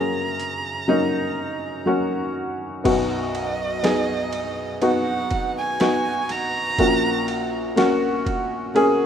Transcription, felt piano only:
Already playing: F#2 C#3 F#3 A#3 C#4 G#4
0.88 F#3 A#3 C#4 D#4
1.86 F#3 A#3 C#4 F#4
2.84 B1 F#2 B3 D#4 F#4
3.83 B3 D#4 G#4
4.82 B3 D#4 F#4
5.80 B3 D#4 F#4
6.79 A#1 A#2 A#3 C#4 F#4
7.76 A#3 C#4 F#4
8.75 A#3 C#4 G#4

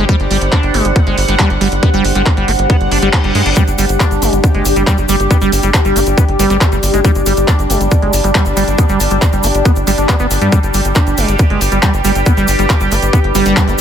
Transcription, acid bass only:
0.09 G3
0.31 G3
0.52 D4
0.74 G#3
0.85 G3
1.07 G#3
1.28 G3
1.39 G3
1.61 G3
1.83 B3
1.94 G3
2.15 G3
2.37 G3
2.48 B3
2.70 B3
2.92 D4
3.02 G3
3.24 G3
3.35 G#3
3.46 D4
3.57 G3
3.78 G3
4.00 D4
4.22 G#3
4.33 G3
4.55 G#3
4.76 G3
4.87 G3
5.09 G3
5.31 B3
5.42 G3
5.63 G3
5.85 G3
5.96 B3
6.18 B3
6.39 G3
6.50 G3
6.72 G3
6.94 G#3
7.05 G3
7.26 G3
7.48 D4
7.70 G#3
7.81 G3
8.02 G#3
8.24 G3
8.35 G3
8.57 G3
8.78 B3
8.89 G3
9.11 G3
9.33 G3
9.44 B3
9.65 B3
9.87 G3
9.98 D4
10.09 B3
10.20 B3
10.42 G3
10.52 G3
10.74 G3
10.96 D4
11.18 G#3
11.28 G3
11.50 G#3
11.72 G3
11.83 G3
12.05 G3
12.26 B3
12.37 G3
12.59 G3
12.81 G3
12.91 B3
13.13 B3
13.35 G3
13.46 G3
13.68 B3

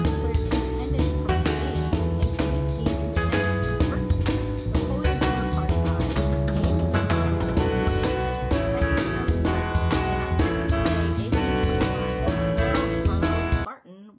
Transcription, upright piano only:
0.05 D4 F#4 A4
0.52 D4 E4 A4
0.58 F#4
0.98 D4 F4 B4
1.04 F#4
1.45 D4 F#4 G#4
1.92 E4 G#4 A4
1.99 B4
2.38 E4 G#4 B4
2.86 E4 G#4 C#5
3.33 E4 G#4 B4
3.80 D4 F#4 B4
4.27 D4 F#4 B4
4.74 D4 F#4 A#4
4.81 B4
5.22 D4 F#4 B4
5.69 E4 G#4 B4
6.16 E4 G#4 C#5
6.62 E4 F#4 C#5
6.68 G#4
7.09 E4 G#4 B4
7.57 F#3 B3 D4 A4
8.04 B4
8.51 E3 A3 C#4 C#5
9.00 F#4
9.28 E3 G#3 B3
10.39 E3 A3 C#4
11.34 F#3 B3 D4 A4
11.80 B4
12.22 C#5 E5
12.27 E3 A3 C#4
12.74 B4
13.04 E3 G#3 B3

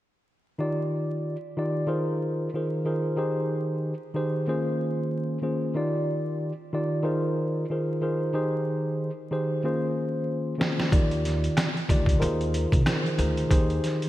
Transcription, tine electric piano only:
0.58 D#3 D#4 F4 G4 D5
1.57 D#3 D#4 F4 G4 D5
1.87 D#3 D#4 F4 G#4 A#4 C5
2.54 D#3 D#4 F4 G#4 A#4 C5
2.85 D#3 D#4 F4 G#4 A#4 C5
3.17 D#3 D#4 G4 G#4 C5
4.14 D#3 D#4 G4 G#4 C5
4.47 D#3 A#3 C#4 F4 G#4 C5
5.42 D#3 A#3 C#4 F4 G#4 C5
5.75 D#3 D#4 F4 G4 D5
6.73 D#3 D#4 F4 G4 D5
7.03 D#3 D#4 F4 G#4 A#4 C5
7.70 D#3 D#4 F4 G#4 A#4 C5
8.01 D#3 D#4 F4 G#4 A#4 C5
8.33 D#3 D#4 G4 G#4 C5
9.31 D#3 D#4 G4 G#4 C5
9.64 D#3 A#3 C#4 F4 G#4 C5
10.58 D#3 A#3 C#4 F4 G#4 C5
10.91 D#3 D#4 F4 G4 D5
11.89 D#3 D#4 F4 G4 D5
12.19 D#3 D#4 F4 G#4 A#4 C5
12.86 D#3 D#4 F4 G#4 A#4 C5
13.17 D#3 D#4 F4 G#4 A#4 C5
13.49 D#3 D#4 G4 G#4 C5

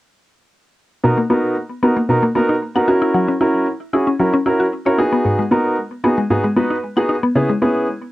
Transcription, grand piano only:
1.04 B3 D#4 F#4 A#4
1.30 B3 D#4 F#4 A#4
1.83 B3 D#4 F#4 A#4
2.09 B3 D#4 F#4 A#4
2.35 B3 D#4 F#4 A#4
2.75 B3 D#4 F#4 A#4
2.88 C#4 E4 F#4 A#4
3.40 C#4 E4 F#4 A#4
3.93 C#4 E4 F#4 G#4
4.19 C#4 E4 F#4 A#4
4.46 C#4 E4 F#4 A#4
4.86 C#4 E4 F#4 A#4
4.98 B3 D#4 F#4 G#4
5.51 B3 D#4 F#4 A#4
6.04 B3 D#4 F#4 G#4
6.30 B3 D#4 F#4 G#4
6.56 B3 D#4 F#4 B4
6.97 B3 D#4 F#4 G#4
7.35 B3 C#4 E4 G#4
7.62 B3 C#4 E4 G#4

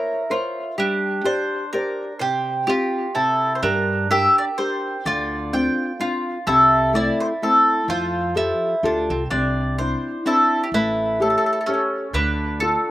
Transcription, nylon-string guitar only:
Already playing: A#4 C5 C#5
0.30 A#4 C5 C#5
0.78 G3
1.24 G4 C5 D5
1.73 G4 C5 D5
2.20 C3
2.67 C4 F4 G4
3.15 C3
3.63 G3
4.11 D4 G4 A#4
4.58 D4 G4 A#4
5.05 D3
5.53 C4 D4 F4
5.99 C4 D4 F4
6.47 C3
6.93 A3 C4 E4
7.42 A3 C4 E4
7.88 F3
8.35 F3 G4 A4
8.84 F4 G4 A4
9.32 C3
9.79 C4 D4 E4
10.25 C4 D4 E4
10.74 A3
11.20 G4 A4 C#5
11.68 G4 A4 C#5
12.15 D3
12.62 D4 F4 A4

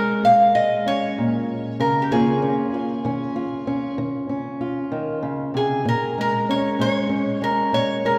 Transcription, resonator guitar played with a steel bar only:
Already playing: A#4
0.25 F5
0.55 D#5
0.88 C#5
1.80 A#4
2.02 G4
2.12 G#4
5.57 G#4
5.88 A#4
6.21 A#4
6.51 C#5
6.81 C#5
7.44 A#4
7.74 C#5
8.06 A#4

